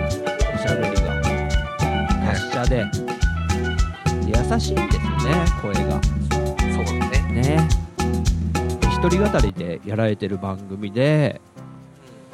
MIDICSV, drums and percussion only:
0, 0, Header, 1, 3, 480
1, 0, Start_track
1, 0, Key_signature, 2, "major"
1, 0, Tempo, 562324
1, 1792, Time_signature, 4, 2, 24, 8
1, 8105, End_track
2, 0, Start_track
2, 0, Title_t, "Shekere"
2, 88, Note_on_c, 9, 82, 84
2, 173, Note_off_c, 9, 82, 0
2, 231, Note_on_c, 9, 82, 25
2, 316, Note_off_c, 9, 82, 0
2, 339, Note_on_c, 9, 82, 65
2, 424, Note_off_c, 9, 82, 0
2, 576, Note_on_c, 9, 82, 84
2, 662, Note_off_c, 9, 82, 0
2, 817, Note_on_c, 9, 82, 72
2, 902, Note_off_c, 9, 82, 0
2, 1054, Note_on_c, 9, 82, 85
2, 1139, Note_off_c, 9, 82, 0
2, 1169, Note_on_c, 9, 82, 26
2, 1254, Note_off_c, 9, 82, 0
2, 1283, Note_on_c, 9, 82, 64
2, 1369, Note_off_c, 9, 82, 0
2, 1530, Note_on_c, 9, 82, 79
2, 1616, Note_off_c, 9, 82, 0
2, 1793, Note_on_c, 9, 82, 63
2, 1878, Note_off_c, 9, 82, 0
2, 2019, Note_on_c, 9, 82, 78
2, 2104, Note_off_c, 9, 82, 0
2, 2252, Note_on_c, 9, 82, 66
2, 2338, Note_off_c, 9, 82, 0
2, 2504, Note_on_c, 9, 82, 85
2, 2589, Note_off_c, 9, 82, 0
2, 2741, Note_on_c, 9, 82, 68
2, 2827, Note_off_c, 9, 82, 0
2, 2982, Note_on_c, 9, 82, 87
2, 3068, Note_off_c, 9, 82, 0
2, 3108, Note_on_c, 9, 82, 26
2, 3193, Note_off_c, 9, 82, 0
2, 3232, Note_on_c, 9, 82, 67
2, 3317, Note_off_c, 9, 82, 0
2, 3478, Note_on_c, 9, 82, 88
2, 3563, Note_off_c, 9, 82, 0
2, 3601, Note_on_c, 9, 82, 25
2, 3686, Note_off_c, 9, 82, 0
2, 3714, Note_on_c, 9, 82, 96
2, 3799, Note_off_c, 9, 82, 0
2, 3957, Note_on_c, 9, 82, 72
2, 4042, Note_off_c, 9, 82, 0
2, 4196, Note_on_c, 9, 82, 96
2, 4281, Note_off_c, 9, 82, 0
2, 4436, Note_on_c, 9, 82, 65
2, 4521, Note_off_c, 9, 82, 0
2, 4663, Note_on_c, 9, 82, 87
2, 4749, Note_off_c, 9, 82, 0
2, 4903, Note_on_c, 9, 82, 70
2, 4989, Note_off_c, 9, 82, 0
2, 5149, Note_on_c, 9, 82, 85
2, 5235, Note_off_c, 9, 82, 0
2, 5392, Note_on_c, 9, 82, 69
2, 5477, Note_off_c, 9, 82, 0
2, 5624, Note_on_c, 9, 82, 88
2, 5710, Note_off_c, 9, 82, 0
2, 5860, Note_on_c, 9, 82, 71
2, 5945, Note_off_c, 9, 82, 0
2, 6092, Note_on_c, 9, 82, 85
2, 6177, Note_off_c, 9, 82, 0
2, 6341, Note_on_c, 9, 82, 66
2, 6427, Note_off_c, 9, 82, 0
2, 6573, Note_on_c, 9, 82, 95
2, 6658, Note_off_c, 9, 82, 0
2, 6820, Note_on_c, 9, 82, 72
2, 6906, Note_off_c, 9, 82, 0
2, 7050, Note_on_c, 9, 82, 92
2, 7135, Note_off_c, 9, 82, 0
2, 7301, Note_on_c, 9, 82, 72
2, 7386, Note_off_c, 9, 82, 0
2, 7531, Note_on_c, 9, 82, 85
2, 7617, Note_off_c, 9, 82, 0
2, 7776, Note_on_c, 9, 82, 69
2, 7862, Note_off_c, 9, 82, 0
2, 8010, Note_on_c, 9, 82, 89
2, 8096, Note_off_c, 9, 82, 0
2, 8105, End_track
3, 0, Start_track
3, 0, Title_t, "Drums"
3, 107, Note_on_c, 9, 42, 49
3, 193, Note_off_c, 9, 42, 0
3, 225, Note_on_c, 9, 68, 59
3, 231, Note_on_c, 9, 37, 69
3, 311, Note_off_c, 9, 68, 0
3, 316, Note_off_c, 9, 37, 0
3, 351, Note_on_c, 9, 36, 82
3, 436, Note_off_c, 9, 36, 0
3, 468, Note_on_c, 9, 63, 61
3, 554, Note_off_c, 9, 63, 0
3, 593, Note_on_c, 9, 64, 64
3, 594, Note_on_c, 9, 42, 48
3, 678, Note_off_c, 9, 64, 0
3, 679, Note_off_c, 9, 42, 0
3, 708, Note_on_c, 9, 68, 62
3, 712, Note_on_c, 9, 63, 67
3, 722, Note_on_c, 9, 37, 63
3, 794, Note_off_c, 9, 68, 0
3, 798, Note_off_c, 9, 63, 0
3, 807, Note_off_c, 9, 37, 0
3, 835, Note_on_c, 9, 36, 89
3, 920, Note_off_c, 9, 36, 0
3, 1065, Note_on_c, 9, 68, 62
3, 1075, Note_on_c, 9, 63, 68
3, 1080, Note_on_c, 9, 37, 69
3, 1080, Note_on_c, 9, 42, 48
3, 1151, Note_off_c, 9, 68, 0
3, 1160, Note_off_c, 9, 63, 0
3, 1166, Note_off_c, 9, 37, 0
3, 1166, Note_off_c, 9, 42, 0
3, 1314, Note_on_c, 9, 36, 83
3, 1400, Note_off_c, 9, 36, 0
3, 1546, Note_on_c, 9, 68, 60
3, 1548, Note_on_c, 9, 64, 75
3, 1559, Note_on_c, 9, 37, 67
3, 1559, Note_on_c, 9, 42, 50
3, 1632, Note_off_c, 9, 68, 0
3, 1634, Note_off_c, 9, 64, 0
3, 1645, Note_off_c, 9, 37, 0
3, 1645, Note_off_c, 9, 42, 0
3, 1664, Note_on_c, 9, 63, 80
3, 1749, Note_off_c, 9, 63, 0
3, 1784, Note_on_c, 9, 68, 63
3, 1798, Note_on_c, 9, 36, 87
3, 1807, Note_on_c, 9, 37, 64
3, 1869, Note_off_c, 9, 68, 0
3, 1884, Note_off_c, 9, 36, 0
3, 1892, Note_off_c, 9, 37, 0
3, 1913, Note_on_c, 9, 63, 71
3, 1998, Note_off_c, 9, 63, 0
3, 2048, Note_on_c, 9, 42, 46
3, 2133, Note_off_c, 9, 42, 0
3, 2147, Note_on_c, 9, 68, 61
3, 2163, Note_on_c, 9, 37, 65
3, 2233, Note_off_c, 9, 68, 0
3, 2248, Note_off_c, 9, 37, 0
3, 2270, Note_on_c, 9, 64, 64
3, 2279, Note_on_c, 9, 36, 90
3, 2356, Note_off_c, 9, 64, 0
3, 2364, Note_off_c, 9, 36, 0
3, 2384, Note_on_c, 9, 63, 66
3, 2470, Note_off_c, 9, 63, 0
3, 2500, Note_on_c, 9, 64, 63
3, 2519, Note_on_c, 9, 42, 45
3, 2585, Note_off_c, 9, 64, 0
3, 2604, Note_off_c, 9, 42, 0
3, 2629, Note_on_c, 9, 68, 57
3, 2646, Note_on_c, 9, 37, 66
3, 2715, Note_off_c, 9, 68, 0
3, 2732, Note_off_c, 9, 37, 0
3, 2757, Note_on_c, 9, 36, 90
3, 2843, Note_off_c, 9, 36, 0
3, 2984, Note_on_c, 9, 63, 62
3, 2985, Note_on_c, 9, 68, 60
3, 2999, Note_on_c, 9, 37, 70
3, 2999, Note_on_c, 9, 42, 51
3, 3069, Note_off_c, 9, 63, 0
3, 3070, Note_off_c, 9, 68, 0
3, 3084, Note_off_c, 9, 37, 0
3, 3084, Note_off_c, 9, 42, 0
3, 3235, Note_on_c, 9, 36, 75
3, 3320, Note_off_c, 9, 36, 0
3, 3462, Note_on_c, 9, 64, 73
3, 3467, Note_on_c, 9, 37, 64
3, 3467, Note_on_c, 9, 42, 49
3, 3473, Note_on_c, 9, 68, 65
3, 3547, Note_off_c, 9, 64, 0
3, 3553, Note_off_c, 9, 37, 0
3, 3553, Note_off_c, 9, 42, 0
3, 3558, Note_off_c, 9, 68, 0
3, 3597, Note_on_c, 9, 63, 67
3, 3682, Note_off_c, 9, 63, 0
3, 3703, Note_on_c, 9, 37, 71
3, 3703, Note_on_c, 9, 42, 50
3, 3708, Note_on_c, 9, 68, 66
3, 3711, Note_on_c, 9, 36, 90
3, 3789, Note_off_c, 9, 37, 0
3, 3789, Note_off_c, 9, 42, 0
3, 3793, Note_off_c, 9, 68, 0
3, 3796, Note_off_c, 9, 36, 0
3, 3951, Note_on_c, 9, 42, 52
3, 4037, Note_off_c, 9, 42, 0
3, 4069, Note_on_c, 9, 63, 70
3, 4071, Note_on_c, 9, 37, 63
3, 4071, Note_on_c, 9, 42, 48
3, 4073, Note_on_c, 9, 68, 63
3, 4154, Note_off_c, 9, 63, 0
3, 4157, Note_off_c, 9, 37, 0
3, 4157, Note_off_c, 9, 42, 0
3, 4159, Note_off_c, 9, 68, 0
3, 4192, Note_on_c, 9, 36, 89
3, 4192, Note_on_c, 9, 42, 54
3, 4277, Note_off_c, 9, 42, 0
3, 4278, Note_off_c, 9, 36, 0
3, 4305, Note_on_c, 9, 63, 67
3, 4390, Note_off_c, 9, 63, 0
3, 4411, Note_on_c, 9, 64, 69
3, 4430, Note_on_c, 9, 42, 47
3, 4496, Note_off_c, 9, 64, 0
3, 4515, Note_off_c, 9, 42, 0
3, 4547, Note_on_c, 9, 37, 68
3, 4547, Note_on_c, 9, 42, 47
3, 4556, Note_on_c, 9, 68, 59
3, 4632, Note_off_c, 9, 37, 0
3, 4632, Note_off_c, 9, 42, 0
3, 4642, Note_off_c, 9, 68, 0
3, 4663, Note_on_c, 9, 42, 50
3, 4672, Note_on_c, 9, 36, 93
3, 4749, Note_off_c, 9, 42, 0
3, 4757, Note_off_c, 9, 36, 0
3, 4901, Note_on_c, 9, 63, 70
3, 4911, Note_on_c, 9, 68, 63
3, 4916, Note_on_c, 9, 37, 71
3, 4916, Note_on_c, 9, 42, 51
3, 4986, Note_off_c, 9, 63, 0
3, 4997, Note_off_c, 9, 68, 0
3, 5001, Note_off_c, 9, 37, 0
3, 5001, Note_off_c, 9, 42, 0
3, 5032, Note_on_c, 9, 63, 79
3, 5042, Note_on_c, 9, 42, 45
3, 5117, Note_off_c, 9, 63, 0
3, 5127, Note_off_c, 9, 42, 0
3, 5144, Note_on_c, 9, 42, 42
3, 5150, Note_on_c, 9, 36, 86
3, 5229, Note_off_c, 9, 42, 0
3, 5235, Note_off_c, 9, 36, 0
3, 5260, Note_on_c, 9, 63, 63
3, 5345, Note_off_c, 9, 63, 0
3, 5387, Note_on_c, 9, 37, 76
3, 5387, Note_on_c, 9, 42, 52
3, 5389, Note_on_c, 9, 64, 80
3, 5392, Note_on_c, 9, 68, 68
3, 5472, Note_off_c, 9, 37, 0
3, 5472, Note_off_c, 9, 42, 0
3, 5474, Note_off_c, 9, 64, 0
3, 5477, Note_off_c, 9, 68, 0
3, 5514, Note_on_c, 9, 42, 50
3, 5600, Note_off_c, 9, 42, 0
3, 5627, Note_on_c, 9, 37, 67
3, 5627, Note_on_c, 9, 42, 49
3, 5627, Note_on_c, 9, 68, 68
3, 5628, Note_on_c, 9, 36, 94
3, 5712, Note_off_c, 9, 37, 0
3, 5712, Note_off_c, 9, 42, 0
3, 5712, Note_off_c, 9, 68, 0
3, 5713, Note_off_c, 9, 36, 0
3, 5865, Note_on_c, 9, 42, 48
3, 5951, Note_off_c, 9, 42, 0
3, 5983, Note_on_c, 9, 68, 69
3, 5989, Note_on_c, 9, 63, 73
3, 5993, Note_on_c, 9, 37, 69
3, 5993, Note_on_c, 9, 42, 47
3, 6069, Note_off_c, 9, 68, 0
3, 6075, Note_off_c, 9, 63, 0
3, 6078, Note_off_c, 9, 37, 0
3, 6078, Note_off_c, 9, 42, 0
3, 6108, Note_on_c, 9, 36, 90
3, 6110, Note_on_c, 9, 42, 49
3, 6193, Note_off_c, 9, 36, 0
3, 6196, Note_off_c, 9, 42, 0
3, 6227, Note_on_c, 9, 63, 69
3, 6313, Note_off_c, 9, 63, 0
3, 6345, Note_on_c, 9, 64, 73
3, 6351, Note_on_c, 9, 42, 49
3, 6430, Note_off_c, 9, 64, 0
3, 6436, Note_off_c, 9, 42, 0
3, 6464, Note_on_c, 9, 68, 65
3, 6476, Note_on_c, 9, 37, 66
3, 6476, Note_on_c, 9, 42, 50
3, 6550, Note_off_c, 9, 68, 0
3, 6562, Note_off_c, 9, 37, 0
3, 6562, Note_off_c, 9, 42, 0
3, 6587, Note_on_c, 9, 36, 91
3, 6587, Note_on_c, 9, 42, 50
3, 6673, Note_off_c, 9, 36, 0
3, 6673, Note_off_c, 9, 42, 0
3, 6824, Note_on_c, 9, 63, 70
3, 6824, Note_on_c, 9, 68, 64
3, 6826, Note_on_c, 9, 37, 73
3, 6826, Note_on_c, 9, 42, 55
3, 6909, Note_off_c, 9, 63, 0
3, 6910, Note_off_c, 9, 68, 0
3, 6912, Note_off_c, 9, 37, 0
3, 6912, Note_off_c, 9, 42, 0
3, 6942, Note_on_c, 9, 63, 68
3, 6945, Note_on_c, 9, 42, 49
3, 7028, Note_off_c, 9, 63, 0
3, 7030, Note_off_c, 9, 42, 0
3, 7057, Note_on_c, 9, 42, 48
3, 7062, Note_on_c, 9, 36, 84
3, 7143, Note_off_c, 9, 42, 0
3, 7147, Note_off_c, 9, 36, 0
3, 7184, Note_on_c, 9, 63, 57
3, 7269, Note_off_c, 9, 63, 0
3, 7294, Note_on_c, 9, 64, 71
3, 7301, Note_on_c, 9, 37, 71
3, 7301, Note_on_c, 9, 42, 57
3, 7302, Note_on_c, 9, 68, 66
3, 7380, Note_off_c, 9, 64, 0
3, 7386, Note_off_c, 9, 37, 0
3, 7386, Note_off_c, 9, 42, 0
3, 7387, Note_off_c, 9, 68, 0
3, 7423, Note_on_c, 9, 42, 56
3, 7508, Note_off_c, 9, 42, 0
3, 7533, Note_on_c, 9, 37, 70
3, 7533, Note_on_c, 9, 42, 58
3, 7540, Note_on_c, 9, 36, 89
3, 7545, Note_on_c, 9, 68, 66
3, 7618, Note_off_c, 9, 37, 0
3, 7618, Note_off_c, 9, 42, 0
3, 7625, Note_off_c, 9, 36, 0
3, 7630, Note_off_c, 9, 68, 0
3, 7771, Note_on_c, 9, 42, 53
3, 7856, Note_off_c, 9, 42, 0
3, 7892, Note_on_c, 9, 63, 69
3, 7898, Note_on_c, 9, 68, 61
3, 7902, Note_on_c, 9, 37, 72
3, 7902, Note_on_c, 9, 42, 52
3, 7977, Note_off_c, 9, 63, 0
3, 7983, Note_off_c, 9, 68, 0
3, 7987, Note_off_c, 9, 37, 0
3, 7987, Note_off_c, 9, 42, 0
3, 8017, Note_on_c, 9, 42, 54
3, 8021, Note_on_c, 9, 36, 92
3, 8103, Note_off_c, 9, 42, 0
3, 8105, Note_off_c, 9, 36, 0
3, 8105, End_track
0, 0, End_of_file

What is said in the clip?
う、おしゃべりが、達者で、で優しいんですよね、声が。そうだね。ね。で、一人語りでやられてる番組で、